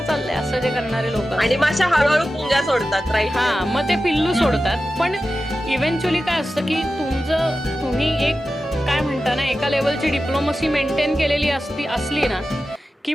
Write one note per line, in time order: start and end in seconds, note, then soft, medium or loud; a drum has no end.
0.00 0.23 A1 medium
0.00 0.38 D5 medium
0.09 0.18 D3 medium
0.09 0.18 A3 loud
0.09 0.19 C4 medium
0.09 0.19 F#4 loud
0.09 0.19 A4 medium
0.24 0.35 C4 soft
0.24 0.35 F#4 medium
0.24 0.35 A4 medium
0.33 0.55 D2 medium
0.33 0.53 D3 medium
0.33 0.54 A3 medium
0.33 0.54 C4 medium
0.33 0.54 F#4 medium
0.33 0.54 A4 medium
0.33 0.61 F#5 medium
0.61 0.84 D2 medium
0.61 0.72 D3 medium
0.61 0.72 A3 medium
0.61 0.72 C4 medium
0.61 0.72 F#4 medium
0.61 0.72 A4 medium
0.61 0.79 F#5 medium
0.77 0.91 E5 medium
0.88 1.11 C2 medium
0.88 1.07 D3 medium
0.88 1.07 A3 medium
0.88 1.07 C4 medium
0.88 1.07 F#4 medium
0.88 1.07 A4 medium
0.88 1.18 D5 medium
1.15 1.38 B1 medium
1.15 1.26 D3 medium
1.15 1.26 A3 medium
1.15 1.26 C4 medium
1.15 1.26 F#4 loud
1.15 1.26 A4 medium
1.15 1.45 E5 medium
1.30 1.43 C4 soft
1.30 1.43 F#4 medium
1.30 1.42 A4 medium
1.42 1.86 A1 medium
1.42 1.61 E3 medium
1.42 1.61 G3 medium
1.42 1.61 C4 medium
1.42 1.62 E4 medium
1.42 1.62 A4 medium
1.42 1.69 D5 medium
1.69 1.80 E3 medium
1.69 1.80 G3 medium
1.69 1.80 C4 medium
1.69 1.80 E4 medium
1.69 1.80 A4 medium
1.69 2.09 C5 medium
1.97 2.40 D2 medium
1.97 2.15 D3 medium
1.97 2.15 A3 medium
1.97 2.15 C4 medium
1.97 2.15 F#4 medium
1.97 2.15 A4 medium
2.23 2.34 D3 medium
2.23 2.34 A3 medium
2.23 2.34 C4 medium
2.23 2.34 F#4 medium
2.23 2.34 A4 loud
2.39 2.51 C4 soft
2.39 2.51 F#4 medium
2.39 2.50 A4 medium
2.39 2.84 B5 medium
2.51 2.94 G1 medium
2.51 2.69 D3 medium
2.51 2.70 F3 medium
2.51 2.70 B3 medium
2.51 2.70 D4 medium
2.51 2.70 G4 medium
2.79 2.89 D3 medium
2.79 2.89 F3 medium
2.79 2.89 B3 medium
2.79 2.89 D4 medium
2.79 2.89 G4 loud
2.79 2.95 A5 medium
2.95 3.00 A5 medium
3.04 3.48 D2 medium
3.04 3.24 D3 medium
3.04 3.24 F3 medium
3.04 3.24 B3 medium
3.04 3.24 D4 medium
3.04 3.24 G4 medium
3.04 3.45 A5 loud
3.33 3.43 D3 medium
3.33 3.43 F3 medium
3.33 3.43 B3 medium
3.33 3.43 D4 medium
3.33 3.43 G4 loud
3.48 3.60 B3 soft
3.48 3.60 D4 medium
3.48 3.59 G4 medium
3.60 4.03 G#1 medium
3.60 3.78 D3 medium
3.60 3.78 G#3 medium
3.60 3.78 B3 medium
3.60 3.78 F4 medium
3.60 3.79 G#4 medium
3.64 4.12 G5 medium
3.87 3.97 D3 medium
3.87 3.97 G#3 medium
3.87 3.97 B3 medium
3.87 3.97 F4 medium
3.87 3.97 G#4 medium
4.14 4.36 B1 medium
4.14 4.32 D3 medium
4.14 4.33 G#3 medium
4.14 4.33 B3 medium
4.14 4.33 F4 medium
4.14 4.33 G#4 medium
4.18 4.66 F5 medium
4.40 4.63 C#2 medium
4.40 4.51 D3 medium
4.40 4.51 G#3 medium
4.40 4.52 B3 medium
4.40 4.52 F4 medium
4.40 4.52 G#4 loud
4.57 4.68 B3 soft
4.57 4.68 F4 medium
4.57 4.67 G#4 medium
4.68 5.11 D2 medium
4.68 4.86 D3 medium
4.68 4.87 A3 medium
4.68 4.87 C4 medium
4.68 4.87 F#4 medium
4.68 4.87 A4 medium
4.73 5.09 A5 medium
4.96 5.05 D3 medium
4.96 5.05 A3 medium
4.96 5.05 C4 medium
4.96 5.05 F#4 medium
4.96 5.06 A4 medium
5.14 5.23 G5 medium
5.21 5.64 A1 medium
5.21 5.40 D3 medium
5.21 5.40 A3 medium
5.21 5.40 C4 medium
5.21 5.40 F#4 medium
5.21 5.41 A4 medium
5.21 5.54 F#5 medium
5.49 5.59 D3 medium
5.49 5.59 A3 medium
5.49 5.59 C4 loud
5.49 5.59 F#4 loud
5.49 5.59 A4 loud
5.49 5.78 A5 medium
5.64 5.76 C4 medium
5.64 5.76 F#4 medium
5.64 5.75 A4 medium
5.76 6.19 B1 medium
5.76 5.94 B2 medium
5.76 5.94 F#3 medium
5.76 5.94 A3 medium
5.76 5.94 D#4 medium
5.76 5.94 F#4 medium
5.76 6.07 F#5 medium
6.03 6.13 B2 medium
6.03 6.13 F#3 medium
6.03 6.13 A3 medium
6.03 6.13 D#4 medium
6.03 6.13 F#4 medium
6.03 6.46 D#5 medium
6.29 6.72 F#2 medium
6.29 6.48 B2 medium
6.29 6.48 F#3 medium
6.29 6.48 A3 medium
6.29 6.48 D#4 medium
6.29 6.48 F#4 medium
6.57 6.66 B2 medium
6.57 6.67 F#3 loud
6.57 6.67 A3 medium
6.57 6.67 D#4 loud
6.57 6.67 F#4 medium
6.71 6.83 A3 soft
6.71 6.83 D#4 medium
6.71 6.83 F#4 medium
6.71 7.14 G5 loud
6.83 7.04 E2 medium
6.83 7.01 E3 medium
6.83 7.01 B3 medium
6.83 7.01 D4 medium
6.83 7.02 G4 medium
7.10 7.33 D2 medium
7.10 7.20 E3 medium
7.10 7.21 B3 medium
7.10 7.21 D4 medium
7.10 7.21 G4 medium
7.10 7.37 F#5 medium
7.37 7.60 C2 medium
7.37 7.56 E3 medium
7.37 7.56 B3 medium
7.37 7.56 D4 medium
7.37 7.56 G4 medium
7.37 7.77 F#5 loud
7.64 7.87 B1 medium
7.64 7.73 E3 medium
7.64 7.74 B3 medium
7.64 7.74 D4 medium
7.64 7.74 G4 loud
7.80 7.92 B3 soft
7.80 7.91 D4 medium
7.80 7.91 G4 medium
7.92 8.35 A1 medium
7.92 8.10 C#3 medium
7.92 8.10 E3 medium
7.92 8.10 A3 medium
7.92 8.10 C#4 medium
7.92 8.10 G4 medium
7.92 8.49 E5 medium
8.19 8.27 C#3 medium
8.19 8.28 E3 medium
8.19 8.28 A3 medium
8.19 8.28 C#4 medium
8.19 8.28 G4 loud
8.45 8.68 B1 medium
8.45 8.63 C#3 medium
8.45 8.63 E3 medium
8.45 8.64 A3 medium
8.45 8.64 C#4 medium
8.45 8.63 G4 medium
8.45 8.65 D5 medium
8.63 8.77 C#5 medium
8.71 8.95 C#2 medium
8.71 8.81 C#3 medium
8.71 8.81 E3 medium
8.71 8.81 A3 loud
8.71 8.81 C#4 medium
8.71 8.81 G4 loud
8.76 8.92 B4 medium
8.86 8.98 A3 soft
8.86 8.99 C#4 medium
8.86 8.98 G4 medium
8.91 9.20 C5 medium
8.98 9.42 D2 loud
8.98 9.17 D3 medium
8.98 9.17 A3 medium
8.98 9.17 C4 medium
8.98 9.17 F#4 medium
8.98 9.17 A4 medium
9.18 9.28 E5 medium
9.26 9.35 D3 medium
9.26 9.35 A3 medium
9.26 9.35 C4 medium
9.26 9.35 F#4 medium
9.26 9.35 A4 medium
9.31 9.43 D5 medium
9.46 9.55 C5 medium
9.52 9.96 A1 medium
9.52 9.71 D3 medium
9.52 9.71 A3 medium
9.52 9.71 C4 medium
9.52 9.72 F#4 medium
9.52 9.72 A4 medium
9.59 9.64 D5 medium
9.73 9.82 E5 medium
9.81 9.89 D3 medium
9.81 9.89 A3 loud
9.81 9.90 C4 loud
9.81 9.90 F#4 medium
9.81 9.90 A4 medium
9.81 9.96 F#5 medium
9.96 10.07 C4 medium
9.96 10.07 F#4 medium
9.96 10.07 A4 medium
9.96 10.13 D5 medium
10.06 10.50 E2 medium
10.06 10.25 E3 medium
10.06 10.25 B3 medium
10.06 10.25 D4 medium
10.06 10.25 G4 medium
10.12 10.26 E5 medium
10.24 10.35 F#5 medium
10.34 10.43 E3 medium
10.34 10.43 B3 medium
10.34 10.43 D4 medium
10.34 10.44 G4 loud
10.38 10.55 E5 medium
10.53 10.62 D5 medium
10.60 11.04 A1 medium
10.60 10.79 C#3 medium
10.60 10.79 E3 medium
10.60 10.80 A3 medium
10.60 10.80 C#4 medium
10.60 10.80 G4 medium
10.60 11.01 C#5 medium
10.88 10.97 C#3 medium
10.88 10.97 E3 medium
10.88 10.97 A3 medium
10.88 10.97 C#4 loud
10.88 10.98 G4 loud
11.03 11.14 A3 soft
11.03 11.15 C#4 medium
11.03 11.14 G4 medium
11.14 11.40 D2 medium
11.14 11.33 D3 medium
11.14 11.33 A3 medium
11.14 11.33 C4 medium
11.14 11.34 F#4 medium
11.14 11.34 A4 medium
11.41 11.68 E2 medium
11.41 11.51 D3 medium
11.41 11.51 A3 medium
11.41 11.52 C4 medium
11.41 11.52 F#4 medium
11.41 11.52 A4 medium
11.58 11.83 D5 medium
11.69 11.95 F#2 medium
11.69 11.87 D3 medium
11.69 11.87 A3 medium
11.69 11.87 C4 medium
11.69 11.88 F#4 medium
11.69 11.88 A4 medium
11.85 11.98 E5 medium
11.96 12.22 D2 medium
11.96 12.05 D3 medium
11.96 12.06 A3 medium
11.96 12.06 C4 medium
11.96 12.06 F#4 medium
11.96 12.06 A4 medium
11.96 12.38 F#5 medium
12.12 12.22 C4 soft
12.12 12.23 F#4 soft
12.12 12.23 A4 medium
12.22 12.49 A1 medium
12.22 12.41 D3 medium
12.22 12.41 A3 medium
12.22 12.41 C4 medium
12.22 12.42 F#4 medium
12.22 12.42 A4 medium
12.41 12.65 D5 medium
12.50 12.64 B1 medium
12.50 12.59 D3 medium
12.50 12.59 A3 medium
12.50 12.59 C4 medium
12.50 12.59 F#4 medium
12.50 12.60 A4 medium
12.66 12.76 E5 medium
12.66 muted upright bass stroke soft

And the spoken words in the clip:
चाललंय असं जे करणारे लोक आणि माशा हळूहळू पुंग्या सोडतात राईट हा मग ते पिल्लू सोडतात. पण इव्हेंच्युअली काय असतं की तुमचं तुम्ही एक काय म्हणता ना एका लेवलची डिप्लोमसी मेंटेन केलेली असती असली ना की